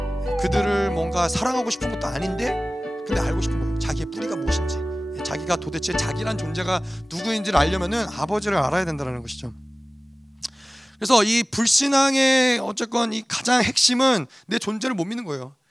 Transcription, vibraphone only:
0.00 0.24 D5 medium
0.27 0.52 B4 medium
0.54 1.51 B4 medium
2.19 2.45 G4 medium
2.47 3.09 A4 medium
3.14 4.15 E4 medium
4.20 4.47 E4 medium
4.49 6.69 F#4 medium

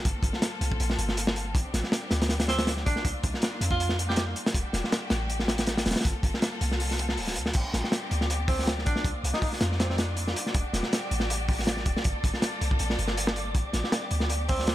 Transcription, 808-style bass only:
0.05 0.14 G1 loud
0.23 0.32 G1 medium
0.61 0.79 C2 medium
0.80 0.97 A#1 loud
0.98 1.53 G1 medium
1.55 1.64 A1 loud
1.74 1.83 A1 medium
2.11 2.85 D2 medium
2.87 2.95 A1 medium
3.05 3.14 C2 loud
3.24 3.33 C2 medium
3.61 4.35 F2 medium
4.55 4.64 E1 loud
4.74 4.83 E1 medium
5.11 5.85 A1 medium
5.86 5.95 E1 medium
6.05 6.14 G1 loud
6.23 6.32 G1 medium
6.61 7.19 C2 medium
7.17 7.38 D1 medium
7.36 7.53 D2 loud
7.55 7.64 A1 loud
7.74 7.83 A1 medium
8.11 8.85 D2 medium
8.87 8.95 A1 medium
9.05 9.14 C2 loud
9.24 9.33 C2 medium
9.61 10.35 F2 medium
10.55 10.64 E1 loud
10.73 10.83 E1 medium
11.11 11.85 A1 loud
11.86 11.95 E1 medium
12.05 12.14 G1 loud
12.24 12.33 G1 medium
12.61 12.80 C2 medium
12.80 12.97 A#1 loud
12.99 13.54 G1 medium
13.55 13.64 A1 loud
13.74 13.83 A1 medium
14.11 14.74 D2 medium

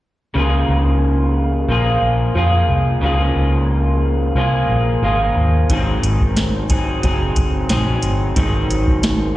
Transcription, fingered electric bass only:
0.35 0.62 C#2 medium
0.69 1.65 C#2 medium
1.69 1.96 A#1 medium
2.02 2.29 A#1 medium
2.35 2.62 F2 medium
2.69 2.96 C2 medium
3.02 3.29 C#2 medium
3.35 4.32 C#2 medium
4.35 4.62 C2 medium
4.69 4.96 A#1 medium
5.02 5.29 G#1 medium
5.36 5.63 D#2 medium
5.70 5.96 G#1 medium
6.03 6.99 G#1 medium
7.03 7.30 F#1 medium
7.36 7.63 F#1 medium
7.70 7.96 A#1 medium
8.03 8.30 G1 medium
8.36 8.63 G#1 medium
8.69 9.37 G#1 medium

